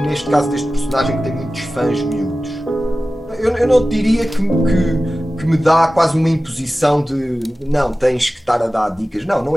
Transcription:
Already playing: A1 D3 B3 G#4 G#5 B5
0.27 D3 G#4
0.97 A1 E5
1.81 D3 G#4
2.66 B3 G#4
3.63 D3 G#4
4.50 A1 E2 E3 A3 C4 E4 C5

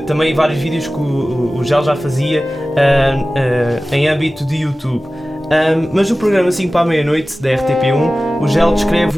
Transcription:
Already playing: C3 F3 A#3 G4
0.28 F4
0.67 D#4
1.05 F3 G#3 F4
2.18 C3 D#3 G3 C5
2.57 A#4
2.99 G#4
3.41 G2 D3 G4
3.85 F4
4.31 D4
4.79 C3 D#3 G3 D#4
6.19 C4
6.63 A#3
7.09 G#3
7.52 C3 C4 D#4
7.97 A#3
8.41 G#3
8.77 D#4

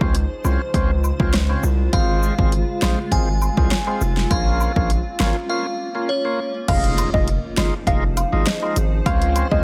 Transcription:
Already playing: C#3 G#3 F4 C5
0.01 C#2 C4 C#4 F4, kick
0.15 closed hi-hat
0.44 C2 C4 C#4 F4, cabasa, high woodblock
0.74 C#2 C4 C#4 F4, kick, closed hi-hat
1.04 cabasa, high woodblock
1.20 C#2 C4 C#4 F4, kick
1.33 cross-stick, snare, closed hi-hat
1.49 C4 C#4 F4, high woodblock
1.63 C2, cabasa
1.93 G#1 G#3 C4 F4 F5, kick, closed hi-hat, high woodblock
2.23 cabasa
2.38 G#1 G#3 C4 F4, kick
2.52 closed hi-hat
2.82 A#1 G#3 C4 F4, cross-stick, snare, cabasa, high woodblock
3.12 G#1 G#3 C4 F4 G#5, kick, closed hi-hat
3.42 cabasa, high woodblock
3.57 C2 G#3 C4 F4, kick
3.71 cross-stick, snare, closed hi-hat
3.87 G#3 C4 F4, high woodblock
4.01 F1, cabasa
4.17 snare
4.31 A#1 A#3 C#4 F4 F5, kick, closed hi-hat, high woodblock
4.60 cabasa, high woodblock
4.76 A#1 A#3 C#4 F4, kick
4.90 closed hi-hat
5.20 G#1 A#3 C#4 F4, cross-stick, snare, cabasa, high woodblock
5.49 A#3 C#4 F4 F5
5.95 A#3 C#4 F4
6.09 C#5
6.25 A#3 C#4 F4
6.68 F1 F3 G#3 D#4 F4 G#4 C5 F5, kick, closed hi-hat, crash, impact, high woodblock
6.84 closed hi-hat
6.98 closed hi-hat, cabasa, high woodblock
7.14 F1 D#4 F4 D#5, kick
7.28 closed hi-hat
7.57 G1 G#3 D#4 F4 D#5, cross-stick, snare, closed hi-hat, cabasa, high woodblock
7.87 F1 G#3 D#4 F4 F5, kick, closed hi-hat
8.17 F5, closed hi-hat, cabasa, high woodblock
8.32 G#1 G#3 D#4 F4
8.46 D#5, cross-stick, snare, closed hi-hat
8.62 G#3 D#4 F4, high woodblock
8.76 G#1, closed hi-hat, cabasa
9.06 C#2 C#3 G#3 C4 C#4 F4 F5, kick, closed hi-hat, high woodblock
9.22 closed hi-hat
9.36 closed hi-hat, cabasa, high woodblock
9.51 C#2 C4 C#4 F4 D#5, kick

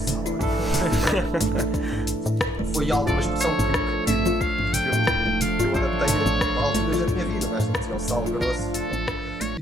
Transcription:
Already playing: E1 E3 A3 D4 E4 A4
0.07 open hi-hat, muted conga, low conga, shaker
0.26 E4, shaker
0.39 A1 E3 A3 D4 E4 A4, kick, mid tom, high conga, shaker
0.59 high conga
0.73 open hi-hat, low conga, shaker
0.92 A1, mid tom, muted conga, shaker
1.07 D4, kick, cross-stick, shaker
1.41 A1 A3, mid tom, open hi-hat, shaker
1.58 E4, muted conga, high conga, shaker
1.74 D4, kick, shaker
1.92 A1, mid tom
2.07 open hi-hat, shaker
2.26 A2, shaker
2.41 kick, cross-stick, mid tom, shaker
2.59 E1 A3
2.74 open hi-hat, shaker
2.92 E4, mid tom, shaker
3.05 A1 F3 A3 D4 F4 D5, kick, mid tom, high conga, shaker
3.10 A4
3.15 A3
3.25 high conga
3.41 C#5, open hi-hat, shaker
3.57 A1 D4, mid tom, muted conga, shaker
3.74 D4, kick, cross-stick, shaker
3.85 F4
4.07 A1 A3 E5, mid tom, open hi-hat, shaker
4.25 F4, muted conga, high conga, shaker
4.41 D4 F5 A5, kick, shaker
4.59 A1, mid tom, muted conga
4.73 G5, open hi-hat, low conga, shaker
4.92 A2, muted conga, shaker
5.07 kick, cross-stick, mid tom, shaker
5.26 E1 A3
5.41 F5, open hi-hat, muted conga, low conga, shaker
5.59 F4, mid tom, shaker
5.72 A1 F3 A3 D4 F4 A4 C#5, kick, high conga, shaker
5.93 high conga
6.08 mid tom, open hi-hat, low conga, shaker
6.26 A1, muted conga, shaker
6.41 D4, kick, cross-stick, shaker
6.60 mid tom
6.74 A1 A3, open hi-hat, shaker
6.92 F4, muted conga, high conga, shaker
7.08 D4, kick, mid tom, shaker
7.26 A1
7.41 open hi-hat, shaker
7.60 A2, mid tom, shaker
7.74 kick, cross-stick, shaker
7.93 E1 A3
8.08 mid tom, open hi-hat, shaker
8.26 F4, shaker
8.39 A1 F3 D4 F4 A#4, kick, high conga, shaker
8.59 mid tom, high conga
8.74 A4, open hi-hat, shaker
8.93 A1, muted conga, shaker
9.02 G4
9.07 D4, kick, cross-stick, mid tom, shaker
9.41 A1 A3 C#5, open hi-hat, shaker

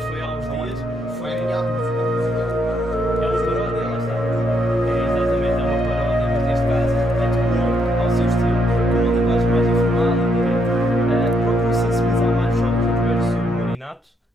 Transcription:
Already playing: A#1 A#2 A#3 C#4 F4 D#5 F5
1.21 C5
1.79 A#4
2.92 A4
4.06 C#5
5.79 D#5
6.36 C#5
7.53 C5
8.68 A#4
8.78 A4
8.82 A#4
10.43 C5
11.02 A#4
13.31 A#1 A#2 A#4

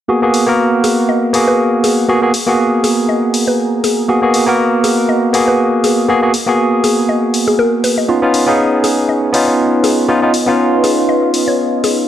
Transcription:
0.08 A#3 B3 F#4 G#4 F#5 G#5 A#5 D#6
0.22 A#3 B3 F#4 G#4
0.34 open hi-hat
0.46 A#3 B3 F#4 A#4 F#5
0.84 G#4, open hi-hat
1.09 D#5
1.33 A#3 B3 F#4 G#4, open hi-hat
1.48 B4
1.84 G#4, open hi-hat
2.08 A#3 B3 F#4 G#4
2.22 A#3 B3 F#4 G#4
2.34 open hi-hat
2.46 A#3 B3 F#4 G#4 F#5
2.84 G#4, open hi-hat
3.09 D#5
3.34 open hi-hat
3.48 B4
3.84 G#4, open hi-hat
4.08 A#3 B3 F#4 G#4
4.22 A#3 B3 F#4 G#4
4.34 open hi-hat
4.46 A#3 B3 F#4 A#4 F#5
4.84 G#4, open hi-hat
5.09 D#5
5.33 A#3 B3 F#4 G#4, open hi-hat
5.48 B4
5.84 G#4, open hi-hat
6.08 A#3 B3 F#4 G#4
6.22 A#3 B3 F#4 G#4
6.34 open hi-hat
6.46 A#3 B3 F#4 G#4 F#5
6.84 G#4, open hi-hat
7.09 D#5
7.34 open hi-hat
7.48 G#4
7.59 A#4
7.84 B4, open hi-hat
7.98 D#5
8.08 B3 C#4 D#4 F4 B4 D#5 F5 C#6
8.22 B3 C#4 D#4 F4
8.34 open hi-hat
8.46 B3 C#4 D#4 G#4 F5
8.84 G#4, open hi-hat
9.09 D#5
9.33 B3 C#4 D#4 F4, open hi-hat
9.48 C#5
9.84 G#4, open hi-hat
10.08 B3 C#4 D#4 F4 D#6
10.22 B3 C#4 D#4 F4
10.34 open hi-hat
10.47 B3 C#4 D#4 F4 F5
10.84 G#4, open hi-hat
11.09 D#5
11.34 open hi-hat
11.48 C#5
11.84 G#4, open hi-hat

